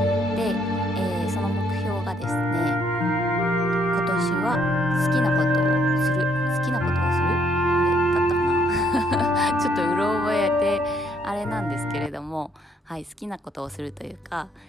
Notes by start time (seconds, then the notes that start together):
Already playing: G2 A#3 D4 A4 D5 A5
2.21 A#2 D4 A#4 F5
2.61 F4
2.81 F4
3.00 F3 D#4
3.20 F4
3.38 G4 A#4
4.15 F3 F4
4.34 D4
4.52 C3 D#4 C5 D5
4.91 C4
5.28 D#4
5.66 G4
6.42 C4
6.80 F2 F4 A5
7.18 C4
7.56 F4
7.94 A3
8.32 F4
8.71 C4
9.10 G2 D4 G4
9.49 A#3
9.88 G4
10.26 D5 A#5
10.66 A5
11.05 A#3 A#5
11.44 A#2 D4 A#4 F5
11.84 A#3